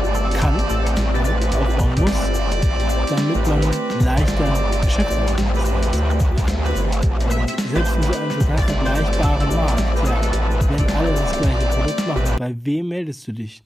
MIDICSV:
0, 0, Header, 1, 6, 480
1, 0, Start_track
1, 0, Key_signature, 0, "minor"
1, 0, Tempo, 550459
1, 368, Time_signature, 4, 2, 24, 8
1, 10793, End_track
2, 0, Start_track
2, 0, Title_t, "Analog synth lead"
2, 0, Program_c, 0, 81
2, 126, Note_on_c, 0, 69, 96
2, 518, Note_off_c, 0, 69, 0
2, 605, Note_on_c, 0, 69, 92
2, 790, Note_off_c, 0, 69, 0
2, 994, Note_on_c, 0, 74, 88
2, 1053, Note_off_c, 0, 74, 0
2, 1086, Note_on_c, 0, 74, 79
2, 1183, Note_off_c, 0, 74, 0
2, 6370, Note_on_c, 0, 76, 84
2, 6465, Note_off_c, 0, 76, 0
2, 6520, Note_on_c, 0, 76, 75
2, 6576, Note_off_c, 0, 76, 0
2, 6760, Note_on_c, 0, 72, 90
2, 6905, Note_off_c, 0, 72, 0
2, 7478, Note_on_c, 0, 74, 98
2, 7624, Note_off_c, 0, 74, 0
2, 7718, Note_on_c, 0, 72, 94
2, 7776, Note_off_c, 0, 72, 0
2, 7806, Note_on_c, 0, 72, 78
2, 7904, Note_off_c, 0, 72, 0
2, 8047, Note_on_c, 0, 69, 91
2, 8144, Note_off_c, 0, 69, 0
2, 8198, Note_on_c, 0, 69, 78
2, 8255, Note_off_c, 0, 69, 0
2, 8772, Note_on_c, 0, 69, 98
2, 9161, Note_off_c, 0, 69, 0
2, 10793, End_track
3, 0, Start_track
3, 0, Title_t, "Horn section"
3, 0, Program_c, 1, 61
3, 0, Note_on_c, 1, 60, 103
3, 0, Note_on_c, 1, 64, 92
3, 0, Note_on_c, 1, 67, 93
3, 0, Note_on_c, 1, 74, 113
3, 961, Note_off_c, 1, 60, 0
3, 961, Note_off_c, 1, 64, 0
3, 961, Note_off_c, 1, 67, 0
3, 961, Note_off_c, 1, 74, 0
3, 997, Note_on_c, 1, 60, 85
3, 997, Note_on_c, 1, 67, 77
3, 997, Note_on_c, 1, 71, 93
3, 998, Note_on_c, 1, 64, 76
3, 1065, Note_off_c, 1, 67, 0
3, 1066, Note_off_c, 1, 60, 0
3, 1066, Note_off_c, 1, 64, 0
3, 1066, Note_off_c, 1, 71, 0
3, 1086, Note_on_c, 1, 60, 82
3, 1086, Note_on_c, 1, 64, 81
3, 1086, Note_on_c, 1, 67, 77
3, 1086, Note_on_c, 1, 71, 95
3, 1681, Note_off_c, 1, 64, 0
3, 1681, Note_off_c, 1, 67, 0
3, 1681, Note_off_c, 1, 71, 0
3, 1682, Note_off_c, 1, 60, 0
3, 1718, Note_on_c, 1, 60, 106
3, 1718, Note_on_c, 1, 67, 98
3, 1719, Note_on_c, 1, 64, 97
3, 1719, Note_on_c, 1, 74, 114
3, 2882, Note_off_c, 1, 60, 0
3, 2882, Note_off_c, 1, 67, 0
3, 2882, Note_off_c, 1, 74, 0
3, 2883, Note_off_c, 1, 64, 0
3, 2918, Note_on_c, 1, 71, 90
3, 2919, Note_on_c, 1, 64, 74
3, 2919, Note_on_c, 1, 67, 75
3, 2920, Note_on_c, 1, 60, 86
3, 2986, Note_off_c, 1, 71, 0
3, 2987, Note_off_c, 1, 60, 0
3, 2987, Note_off_c, 1, 64, 0
3, 2987, Note_off_c, 1, 67, 0
3, 3009, Note_on_c, 1, 71, 91
3, 3010, Note_on_c, 1, 60, 84
3, 3010, Note_on_c, 1, 64, 73
3, 3010, Note_on_c, 1, 67, 77
3, 3603, Note_off_c, 1, 60, 0
3, 3603, Note_off_c, 1, 64, 0
3, 3603, Note_off_c, 1, 71, 0
3, 3604, Note_off_c, 1, 67, 0
3, 3638, Note_on_c, 1, 60, 100
3, 3638, Note_on_c, 1, 64, 91
3, 3638, Note_on_c, 1, 67, 98
3, 3638, Note_on_c, 1, 74, 115
3, 4691, Note_off_c, 1, 60, 0
3, 4691, Note_off_c, 1, 64, 0
3, 4691, Note_off_c, 1, 67, 0
3, 4691, Note_off_c, 1, 74, 0
3, 4839, Note_on_c, 1, 64, 74
3, 4839, Note_on_c, 1, 71, 93
3, 4840, Note_on_c, 1, 60, 83
3, 4840, Note_on_c, 1, 67, 78
3, 4907, Note_off_c, 1, 60, 0
3, 4907, Note_off_c, 1, 64, 0
3, 4907, Note_off_c, 1, 67, 0
3, 4907, Note_off_c, 1, 71, 0
3, 4927, Note_on_c, 1, 71, 89
3, 4928, Note_on_c, 1, 60, 84
3, 4928, Note_on_c, 1, 64, 75
3, 4928, Note_on_c, 1, 67, 73
3, 5522, Note_off_c, 1, 64, 0
3, 5522, Note_off_c, 1, 67, 0
3, 5522, Note_off_c, 1, 71, 0
3, 5523, Note_off_c, 1, 60, 0
3, 5799, Note_on_c, 1, 60, 89
3, 5800, Note_on_c, 1, 64, 90
3, 5800, Note_on_c, 1, 67, 86
3, 5800, Note_on_c, 1, 71, 105
3, 5932, Note_off_c, 1, 60, 0
3, 5932, Note_off_c, 1, 64, 0
3, 5932, Note_off_c, 1, 67, 0
3, 5932, Note_off_c, 1, 71, 0
3, 6758, Note_on_c, 1, 67, 79
3, 6759, Note_on_c, 1, 60, 82
3, 6759, Note_on_c, 1, 64, 77
3, 6759, Note_on_c, 1, 71, 93
3, 6826, Note_off_c, 1, 64, 0
3, 6826, Note_off_c, 1, 67, 0
3, 6827, Note_off_c, 1, 60, 0
3, 6827, Note_off_c, 1, 71, 0
3, 6847, Note_on_c, 1, 67, 75
3, 6848, Note_on_c, 1, 60, 79
3, 6848, Note_on_c, 1, 71, 92
3, 6849, Note_on_c, 1, 64, 73
3, 7442, Note_off_c, 1, 67, 0
3, 7443, Note_off_c, 1, 60, 0
3, 7443, Note_off_c, 1, 64, 0
3, 7443, Note_off_c, 1, 71, 0
3, 7481, Note_on_c, 1, 60, 99
3, 7481, Note_on_c, 1, 64, 89
3, 7481, Note_on_c, 1, 67, 90
3, 7481, Note_on_c, 1, 74, 109
3, 8644, Note_off_c, 1, 60, 0
3, 8644, Note_off_c, 1, 64, 0
3, 8644, Note_off_c, 1, 67, 0
3, 8644, Note_off_c, 1, 74, 0
3, 8679, Note_on_c, 1, 60, 86
3, 8679, Note_on_c, 1, 64, 76
3, 8679, Note_on_c, 1, 67, 79
3, 8680, Note_on_c, 1, 71, 93
3, 8747, Note_off_c, 1, 60, 0
3, 8747, Note_off_c, 1, 64, 0
3, 8747, Note_off_c, 1, 67, 0
3, 8747, Note_off_c, 1, 71, 0
3, 8769, Note_on_c, 1, 67, 75
3, 8769, Note_on_c, 1, 71, 90
3, 8770, Note_on_c, 1, 60, 85
3, 8770, Note_on_c, 1, 64, 76
3, 9363, Note_off_c, 1, 60, 0
3, 9363, Note_off_c, 1, 64, 0
3, 9363, Note_off_c, 1, 67, 0
3, 9363, Note_off_c, 1, 71, 0
3, 9401, Note_on_c, 1, 60, 100
3, 9401, Note_on_c, 1, 74, 114
3, 9402, Note_on_c, 1, 64, 96
3, 9402, Note_on_c, 1, 67, 96
3, 10563, Note_off_c, 1, 74, 0
3, 10564, Note_off_c, 1, 60, 0
3, 10564, Note_off_c, 1, 64, 0
3, 10564, Note_off_c, 1, 67, 0
3, 10597, Note_on_c, 1, 60, 84
3, 10597, Note_on_c, 1, 64, 76
3, 10597, Note_on_c, 1, 67, 76
3, 10597, Note_on_c, 1, 71, 95
3, 10666, Note_off_c, 1, 60, 0
3, 10666, Note_off_c, 1, 64, 0
3, 10666, Note_off_c, 1, 67, 0
3, 10666, Note_off_c, 1, 71, 0
3, 10684, Note_on_c, 1, 71, 93
3, 10685, Note_on_c, 1, 60, 85
3, 10685, Note_on_c, 1, 64, 75
3, 10685, Note_on_c, 1, 67, 77
3, 10793, Note_off_c, 1, 60, 0
3, 10793, Note_off_c, 1, 64, 0
3, 10793, Note_off_c, 1, 67, 0
3, 10793, Note_off_c, 1, 71, 0
3, 10793, End_track
4, 0, Start_track
4, 0, Title_t, "Ambient pad"
4, 0, Program_c, 2, 92
4, 0, Note_on_c, 2, 57, 75
4, 0, Note_on_c, 2, 60, 72
4, 0, Note_on_c, 2, 67, 86
4, 6123, Note_off_c, 2, 67, 0
4, 10793, Note_off_c, 2, 57, 0
4, 10793, Note_off_c, 2, 60, 0
4, 10793, End_track
5, 0, Start_track
5, 0, Title_t, "Wobble bass"
5, 0, Program_c, 3, 39
5, 0, Note_on_c, 3, 31, 96
5, 592, Note_off_c, 3, 31, 0
5, 607, Note_on_c, 3, 33, 99
5, 833, Note_off_c, 3, 33, 0
5, 847, Note_on_c, 3, 33, 103
5, 1313, Note_off_c, 3, 33, 0
5, 1327, Note_on_c, 3, 33, 91
5, 1694, Note_off_c, 3, 33, 0
5, 1719, Note_on_c, 3, 31, 104
5, 2112, Note_off_c, 3, 31, 0
5, 2112, Note_on_c, 3, 30, 104
5, 2274, Note_off_c, 3, 30, 0
5, 2288, Note_on_c, 3, 33, 92
5, 2655, Note_off_c, 3, 33, 0
5, 2919, Note_on_c, 3, 33, 96
5, 3234, Note_off_c, 3, 33, 0
5, 3490, Note_on_c, 3, 33, 91
5, 3715, Note_off_c, 3, 33, 0
5, 3730, Note_on_c, 3, 31, 98
5, 4435, Note_off_c, 3, 31, 0
5, 4449, Note_on_c, 3, 33, 97
5, 4674, Note_off_c, 3, 33, 0
5, 4689, Note_on_c, 3, 33, 97
5, 5154, Note_off_c, 3, 33, 0
5, 5169, Note_on_c, 3, 38, 100
5, 5874, Note_off_c, 3, 38, 0
5, 5888, Note_on_c, 3, 31, 94
5, 6114, Note_off_c, 3, 31, 0
5, 6130, Note_on_c, 3, 33, 93
5, 6496, Note_off_c, 3, 33, 0
5, 6762, Note_on_c, 3, 33, 97
5, 7075, Note_off_c, 3, 33, 0
5, 7330, Note_on_c, 3, 33, 101
5, 7555, Note_off_c, 3, 33, 0
5, 7570, Note_on_c, 3, 31, 97
5, 8275, Note_off_c, 3, 31, 0
5, 8287, Note_on_c, 3, 33, 101
5, 8513, Note_off_c, 3, 33, 0
5, 8528, Note_on_c, 3, 33, 99
5, 8994, Note_off_c, 3, 33, 0
5, 9009, Note_on_c, 3, 33, 89
5, 9375, Note_off_c, 3, 33, 0
5, 9402, Note_on_c, 3, 31, 96
5, 9956, Note_off_c, 3, 31, 0
5, 9970, Note_on_c, 3, 33, 96
5, 10336, Note_off_c, 3, 33, 0
5, 10601, Note_on_c, 3, 33, 101
5, 10793, Note_off_c, 3, 33, 0
5, 10793, End_track
6, 0, Start_track
6, 0, Title_t, "Drums"
6, 36, Note_on_c, 9, 82, 30
6, 123, Note_off_c, 9, 82, 0
6, 129, Note_on_c, 9, 82, 96
6, 216, Note_off_c, 9, 82, 0
6, 273, Note_on_c, 9, 42, 56
6, 278, Note_on_c, 9, 82, 37
6, 360, Note_off_c, 9, 42, 0
6, 360, Note_off_c, 9, 82, 0
6, 360, Note_on_c, 9, 82, 55
6, 362, Note_on_c, 9, 42, 70
6, 367, Note_on_c, 9, 36, 127
6, 447, Note_off_c, 9, 82, 0
6, 449, Note_off_c, 9, 42, 0
6, 454, Note_off_c, 9, 36, 0
6, 512, Note_on_c, 9, 82, 27
6, 513, Note_on_c, 9, 42, 39
6, 599, Note_off_c, 9, 82, 0
6, 600, Note_off_c, 9, 42, 0
6, 608, Note_on_c, 9, 82, 89
6, 695, Note_off_c, 9, 82, 0
6, 754, Note_on_c, 9, 42, 54
6, 754, Note_on_c, 9, 82, 43
6, 839, Note_off_c, 9, 82, 0
6, 839, Note_on_c, 9, 82, 53
6, 842, Note_off_c, 9, 42, 0
6, 845, Note_on_c, 9, 38, 120
6, 845, Note_on_c, 9, 42, 67
6, 926, Note_off_c, 9, 82, 0
6, 932, Note_off_c, 9, 38, 0
6, 932, Note_off_c, 9, 42, 0
6, 1001, Note_on_c, 9, 82, 28
6, 1088, Note_off_c, 9, 82, 0
6, 1090, Note_on_c, 9, 82, 92
6, 1177, Note_off_c, 9, 82, 0
6, 1234, Note_on_c, 9, 42, 55
6, 1236, Note_on_c, 9, 82, 43
6, 1322, Note_off_c, 9, 42, 0
6, 1323, Note_off_c, 9, 82, 0
6, 1324, Note_on_c, 9, 42, 72
6, 1324, Note_on_c, 9, 82, 47
6, 1411, Note_off_c, 9, 42, 0
6, 1411, Note_off_c, 9, 82, 0
6, 1479, Note_on_c, 9, 82, 30
6, 1565, Note_off_c, 9, 82, 0
6, 1565, Note_on_c, 9, 82, 94
6, 1568, Note_on_c, 9, 36, 109
6, 1652, Note_off_c, 9, 82, 0
6, 1655, Note_off_c, 9, 36, 0
6, 1715, Note_on_c, 9, 42, 56
6, 1719, Note_on_c, 9, 36, 113
6, 1719, Note_on_c, 9, 82, 47
6, 1802, Note_off_c, 9, 42, 0
6, 1803, Note_on_c, 9, 38, 122
6, 1803, Note_on_c, 9, 42, 66
6, 1806, Note_off_c, 9, 36, 0
6, 1806, Note_off_c, 9, 82, 0
6, 1810, Note_on_c, 9, 82, 49
6, 1890, Note_off_c, 9, 38, 0
6, 1890, Note_off_c, 9, 42, 0
6, 1897, Note_off_c, 9, 82, 0
6, 1954, Note_on_c, 9, 82, 31
6, 2041, Note_off_c, 9, 82, 0
6, 2045, Note_on_c, 9, 82, 95
6, 2132, Note_off_c, 9, 82, 0
6, 2192, Note_on_c, 9, 82, 39
6, 2195, Note_on_c, 9, 42, 57
6, 2279, Note_off_c, 9, 82, 0
6, 2282, Note_off_c, 9, 42, 0
6, 2287, Note_on_c, 9, 82, 55
6, 2288, Note_on_c, 9, 42, 65
6, 2289, Note_on_c, 9, 36, 127
6, 2374, Note_off_c, 9, 82, 0
6, 2375, Note_off_c, 9, 42, 0
6, 2376, Note_off_c, 9, 36, 0
6, 2439, Note_on_c, 9, 42, 37
6, 2442, Note_on_c, 9, 82, 28
6, 2526, Note_off_c, 9, 42, 0
6, 2526, Note_off_c, 9, 82, 0
6, 2526, Note_on_c, 9, 82, 106
6, 2613, Note_off_c, 9, 82, 0
6, 2680, Note_on_c, 9, 42, 56
6, 2680, Note_on_c, 9, 82, 42
6, 2766, Note_off_c, 9, 82, 0
6, 2766, Note_on_c, 9, 82, 54
6, 2768, Note_off_c, 9, 42, 0
6, 2769, Note_on_c, 9, 38, 121
6, 2769, Note_on_c, 9, 42, 67
6, 2853, Note_off_c, 9, 82, 0
6, 2856, Note_off_c, 9, 38, 0
6, 2856, Note_off_c, 9, 42, 0
6, 2914, Note_on_c, 9, 82, 30
6, 3002, Note_off_c, 9, 82, 0
6, 3008, Note_on_c, 9, 82, 101
6, 3095, Note_off_c, 9, 82, 0
6, 3160, Note_on_c, 9, 42, 57
6, 3162, Note_on_c, 9, 82, 42
6, 3246, Note_off_c, 9, 82, 0
6, 3246, Note_on_c, 9, 82, 52
6, 3247, Note_off_c, 9, 42, 0
6, 3249, Note_on_c, 9, 42, 71
6, 3333, Note_off_c, 9, 82, 0
6, 3336, Note_off_c, 9, 42, 0
6, 3400, Note_on_c, 9, 40, 39
6, 3402, Note_on_c, 9, 82, 27
6, 3487, Note_off_c, 9, 40, 0
6, 3489, Note_off_c, 9, 82, 0
6, 3490, Note_on_c, 9, 36, 109
6, 3492, Note_on_c, 9, 82, 96
6, 3577, Note_off_c, 9, 36, 0
6, 3579, Note_off_c, 9, 82, 0
6, 3639, Note_on_c, 9, 42, 59
6, 3640, Note_on_c, 9, 36, 106
6, 3642, Note_on_c, 9, 82, 43
6, 3726, Note_off_c, 9, 42, 0
6, 3727, Note_off_c, 9, 36, 0
6, 3730, Note_off_c, 9, 82, 0
6, 3730, Note_on_c, 9, 38, 116
6, 3730, Note_on_c, 9, 42, 67
6, 3730, Note_on_c, 9, 82, 61
6, 3817, Note_off_c, 9, 82, 0
6, 3818, Note_off_c, 9, 38, 0
6, 3818, Note_off_c, 9, 42, 0
6, 3884, Note_on_c, 9, 82, 30
6, 3969, Note_off_c, 9, 82, 0
6, 3969, Note_on_c, 9, 82, 96
6, 4057, Note_off_c, 9, 82, 0
6, 4117, Note_on_c, 9, 82, 45
6, 4121, Note_on_c, 9, 42, 55
6, 4204, Note_off_c, 9, 82, 0
6, 4208, Note_off_c, 9, 42, 0
6, 4209, Note_on_c, 9, 36, 125
6, 4209, Note_on_c, 9, 42, 61
6, 4213, Note_on_c, 9, 82, 58
6, 4296, Note_off_c, 9, 36, 0
6, 4296, Note_off_c, 9, 42, 0
6, 4300, Note_off_c, 9, 82, 0
6, 4359, Note_on_c, 9, 42, 37
6, 4363, Note_on_c, 9, 82, 24
6, 4446, Note_off_c, 9, 42, 0
6, 4450, Note_off_c, 9, 82, 0
6, 4454, Note_on_c, 9, 82, 88
6, 4541, Note_off_c, 9, 82, 0
6, 4595, Note_on_c, 9, 82, 43
6, 4602, Note_on_c, 9, 42, 50
6, 4683, Note_off_c, 9, 82, 0
6, 4689, Note_off_c, 9, 42, 0
6, 4689, Note_on_c, 9, 38, 121
6, 4689, Note_on_c, 9, 42, 63
6, 4691, Note_on_c, 9, 82, 53
6, 4776, Note_off_c, 9, 38, 0
6, 4776, Note_off_c, 9, 42, 0
6, 4778, Note_off_c, 9, 82, 0
6, 4836, Note_on_c, 9, 82, 25
6, 4923, Note_off_c, 9, 82, 0
6, 4928, Note_on_c, 9, 82, 102
6, 5015, Note_off_c, 9, 82, 0
6, 5079, Note_on_c, 9, 42, 51
6, 5079, Note_on_c, 9, 82, 40
6, 5166, Note_off_c, 9, 82, 0
6, 5167, Note_off_c, 9, 42, 0
6, 5170, Note_on_c, 9, 42, 70
6, 5171, Note_on_c, 9, 82, 51
6, 5257, Note_off_c, 9, 42, 0
6, 5258, Note_off_c, 9, 82, 0
6, 5321, Note_on_c, 9, 82, 26
6, 5406, Note_off_c, 9, 82, 0
6, 5406, Note_on_c, 9, 82, 97
6, 5409, Note_on_c, 9, 36, 114
6, 5493, Note_off_c, 9, 82, 0
6, 5496, Note_off_c, 9, 36, 0
6, 5560, Note_on_c, 9, 36, 111
6, 5560, Note_on_c, 9, 42, 56
6, 5567, Note_on_c, 9, 82, 46
6, 5646, Note_off_c, 9, 82, 0
6, 5646, Note_on_c, 9, 82, 51
6, 5647, Note_off_c, 9, 36, 0
6, 5648, Note_off_c, 9, 42, 0
6, 5649, Note_on_c, 9, 38, 115
6, 5649, Note_on_c, 9, 42, 62
6, 5733, Note_off_c, 9, 82, 0
6, 5736, Note_off_c, 9, 38, 0
6, 5736, Note_off_c, 9, 42, 0
6, 5803, Note_on_c, 9, 82, 29
6, 5890, Note_off_c, 9, 82, 0
6, 5897, Note_on_c, 9, 82, 99
6, 5984, Note_off_c, 9, 82, 0
6, 6038, Note_on_c, 9, 42, 51
6, 6038, Note_on_c, 9, 82, 43
6, 6121, Note_off_c, 9, 82, 0
6, 6121, Note_on_c, 9, 82, 48
6, 6126, Note_off_c, 9, 42, 0
6, 6129, Note_on_c, 9, 42, 60
6, 6130, Note_on_c, 9, 36, 125
6, 6208, Note_off_c, 9, 82, 0
6, 6216, Note_off_c, 9, 42, 0
6, 6217, Note_off_c, 9, 36, 0
6, 6278, Note_on_c, 9, 82, 29
6, 6282, Note_on_c, 9, 42, 35
6, 6365, Note_off_c, 9, 82, 0
6, 6370, Note_off_c, 9, 42, 0
6, 6372, Note_on_c, 9, 82, 90
6, 6459, Note_off_c, 9, 82, 0
6, 6514, Note_on_c, 9, 82, 42
6, 6523, Note_on_c, 9, 42, 50
6, 6601, Note_off_c, 9, 82, 0
6, 6611, Note_off_c, 9, 42, 0
6, 6611, Note_on_c, 9, 38, 113
6, 6611, Note_on_c, 9, 42, 58
6, 6612, Note_on_c, 9, 82, 56
6, 6698, Note_off_c, 9, 38, 0
6, 6698, Note_off_c, 9, 42, 0
6, 6699, Note_off_c, 9, 82, 0
6, 6758, Note_on_c, 9, 82, 28
6, 6845, Note_off_c, 9, 82, 0
6, 6846, Note_on_c, 9, 82, 95
6, 6934, Note_off_c, 9, 82, 0
6, 6990, Note_on_c, 9, 82, 41
6, 7000, Note_on_c, 9, 42, 52
6, 7077, Note_off_c, 9, 82, 0
6, 7087, Note_off_c, 9, 42, 0
6, 7087, Note_on_c, 9, 82, 51
6, 7088, Note_on_c, 9, 42, 66
6, 7175, Note_off_c, 9, 42, 0
6, 7175, Note_off_c, 9, 82, 0
6, 7238, Note_on_c, 9, 40, 37
6, 7240, Note_on_c, 9, 82, 26
6, 7325, Note_off_c, 9, 40, 0
6, 7328, Note_off_c, 9, 82, 0
6, 7330, Note_on_c, 9, 36, 107
6, 7330, Note_on_c, 9, 82, 93
6, 7417, Note_off_c, 9, 36, 0
6, 7417, Note_off_c, 9, 82, 0
6, 7478, Note_on_c, 9, 42, 52
6, 7481, Note_on_c, 9, 36, 105
6, 7483, Note_on_c, 9, 82, 41
6, 7565, Note_off_c, 9, 42, 0
6, 7568, Note_off_c, 9, 36, 0
6, 7568, Note_on_c, 9, 38, 121
6, 7568, Note_on_c, 9, 42, 63
6, 7571, Note_off_c, 9, 82, 0
6, 7571, Note_on_c, 9, 82, 58
6, 7655, Note_off_c, 9, 38, 0
6, 7655, Note_off_c, 9, 42, 0
6, 7658, Note_off_c, 9, 82, 0
6, 7720, Note_on_c, 9, 82, 28
6, 7806, Note_off_c, 9, 82, 0
6, 7806, Note_on_c, 9, 82, 89
6, 7894, Note_off_c, 9, 82, 0
6, 7960, Note_on_c, 9, 42, 54
6, 7964, Note_on_c, 9, 82, 40
6, 8047, Note_off_c, 9, 42, 0
6, 8047, Note_off_c, 9, 82, 0
6, 8047, Note_on_c, 9, 82, 53
6, 8049, Note_on_c, 9, 42, 62
6, 8050, Note_on_c, 9, 36, 127
6, 8135, Note_off_c, 9, 82, 0
6, 8137, Note_off_c, 9, 36, 0
6, 8137, Note_off_c, 9, 42, 0
6, 8198, Note_on_c, 9, 42, 35
6, 8200, Note_on_c, 9, 82, 25
6, 8286, Note_off_c, 9, 42, 0
6, 8287, Note_off_c, 9, 82, 0
6, 8292, Note_on_c, 9, 82, 90
6, 8379, Note_off_c, 9, 82, 0
6, 8442, Note_on_c, 9, 42, 51
6, 8443, Note_on_c, 9, 82, 41
6, 8521, Note_off_c, 9, 82, 0
6, 8521, Note_on_c, 9, 82, 56
6, 8529, Note_off_c, 9, 42, 0
6, 8529, Note_on_c, 9, 38, 112
6, 8529, Note_on_c, 9, 42, 65
6, 8608, Note_off_c, 9, 82, 0
6, 8616, Note_off_c, 9, 38, 0
6, 8616, Note_off_c, 9, 42, 0
6, 8686, Note_on_c, 9, 82, 27
6, 8766, Note_off_c, 9, 82, 0
6, 8766, Note_on_c, 9, 82, 81
6, 8854, Note_off_c, 9, 82, 0
6, 8917, Note_on_c, 9, 82, 42
6, 8921, Note_on_c, 9, 42, 49
6, 9004, Note_off_c, 9, 82, 0
6, 9008, Note_off_c, 9, 42, 0
6, 9009, Note_on_c, 9, 42, 66
6, 9013, Note_on_c, 9, 82, 50
6, 9096, Note_off_c, 9, 42, 0
6, 9100, Note_off_c, 9, 82, 0
6, 9163, Note_on_c, 9, 82, 29
6, 9250, Note_off_c, 9, 82, 0
6, 9250, Note_on_c, 9, 36, 104
6, 9254, Note_on_c, 9, 82, 92
6, 9338, Note_off_c, 9, 36, 0
6, 9341, Note_off_c, 9, 82, 0
6, 9401, Note_on_c, 9, 36, 103
6, 9401, Note_on_c, 9, 42, 54
6, 9404, Note_on_c, 9, 82, 38
6, 9488, Note_off_c, 9, 42, 0
6, 9489, Note_off_c, 9, 36, 0
6, 9491, Note_off_c, 9, 82, 0
6, 9491, Note_on_c, 9, 38, 104
6, 9491, Note_on_c, 9, 42, 58
6, 9491, Note_on_c, 9, 82, 46
6, 9578, Note_off_c, 9, 38, 0
6, 9578, Note_off_c, 9, 42, 0
6, 9578, Note_off_c, 9, 82, 0
6, 9648, Note_on_c, 9, 82, 24
6, 9733, Note_off_c, 9, 82, 0
6, 9733, Note_on_c, 9, 82, 92
6, 9820, Note_off_c, 9, 82, 0
6, 9880, Note_on_c, 9, 42, 51
6, 9887, Note_on_c, 9, 82, 37
6, 9967, Note_off_c, 9, 42, 0
6, 9967, Note_on_c, 9, 42, 63
6, 9971, Note_on_c, 9, 36, 122
6, 9972, Note_off_c, 9, 82, 0
6, 9972, Note_on_c, 9, 82, 57
6, 10054, Note_off_c, 9, 42, 0
6, 10058, Note_off_c, 9, 36, 0
6, 10059, Note_off_c, 9, 82, 0
6, 10116, Note_on_c, 9, 82, 27
6, 10119, Note_on_c, 9, 42, 37
6, 10203, Note_off_c, 9, 82, 0
6, 10207, Note_off_c, 9, 42, 0
6, 10216, Note_on_c, 9, 82, 84
6, 10304, Note_off_c, 9, 82, 0
6, 10360, Note_on_c, 9, 42, 52
6, 10360, Note_on_c, 9, 82, 39
6, 10447, Note_off_c, 9, 82, 0
6, 10448, Note_off_c, 9, 42, 0
6, 10448, Note_on_c, 9, 38, 111
6, 10448, Note_on_c, 9, 42, 64
6, 10448, Note_on_c, 9, 82, 55
6, 10535, Note_off_c, 9, 38, 0
6, 10535, Note_off_c, 9, 42, 0
6, 10535, Note_off_c, 9, 82, 0
6, 10608, Note_on_c, 9, 82, 23
6, 10690, Note_off_c, 9, 82, 0
6, 10690, Note_on_c, 9, 82, 87
6, 10777, Note_off_c, 9, 82, 0
6, 10793, End_track
0, 0, End_of_file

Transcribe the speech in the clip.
kann ja, und aufbauen muss, damit man leichter Geschäfte am Ende des Tages auch macht. Und selbst in so einem total vergleichbaren Markt, ja, wenn alle das gleiche Produkt machen, bei wem meldest du dich?